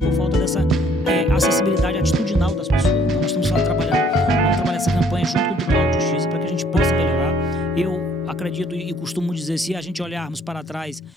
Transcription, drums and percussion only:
0.34 kick, closed hi-hat
0.70 snare, closed hi-hat
1.06 closed hi-hat
1.28 kick
1.43 closed hi-hat
1.77 kick, closed hi-hat
2.12 snare, closed hi-hat
2.35 kick
2.48 closed hi-hat
2.70 kick
2.84 kick, snare
3.08 snare
3.21 snare
3.44 snare
3.57 snare
3.79 snare
3.93 snare
4.15 snare
4.29 snare
4.51 snare
4.64 snare
4.87 snare
5.01 snare
5.23 snare
5.36 snare
5.58 snare
5.70 kick, ride
6.77 kick, ride

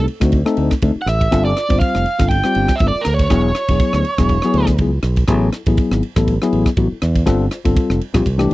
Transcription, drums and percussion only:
0.08 ride
0.21 kick, cross-stick, ride
0.32 kick, ride
0.46 cross-stick
0.57 ride
0.71 kick, cross-stick, ride
0.82 kick, ride
1.07 cross-stick, ride
1.21 kick, ride
1.32 kick, cross-stick, ride
1.57 cross-stick, ride
1.70 kick, ride
1.81 kick, ride
1.95 cross-stick
2.06 ride
2.19 kick, cross-stick, ride
2.31 kick, ride
2.44 cross-stick
2.55 ride
2.68 kick, cross-stick, ride
2.79 kick, ride
3.05 cross-stick, ride
3.19 kick, ride
3.30 kick, cross-stick, ride
3.55 cross-stick, ride
3.68 kick, ride
3.79 kick, ride
3.93 cross-stick
4.05 ride
4.18 kick, cross-stick, ride
4.29 kick, ride
4.42 cross-stick
4.54 ride
4.67 kick, cross-stick, ride
4.78 kick, ride
5.03 cross-stick, ride
5.16 kick, ride
5.28 kick, cross-stick, ride
5.53 cross-stick, ride
5.66 kick, ride
5.77 kick, ride
5.92 cross-stick
6.03 ride
6.16 kick, cross-stick, ride
6.28 kick, ride
6.42 cross-stick
6.53 ride
6.66 kick, cross-stick, ride
6.77 kick, ride
7.02 cross-stick, ride
7.16 kick, ride
7.27 kick, cross-stick, ride
7.51 cross-stick, ride
7.65 kick, ride
7.77 kick, ride
7.90 cross-stick
8.01 ride
8.14 kick, cross-stick, ride
8.26 kick, ride
8.39 cross-stick

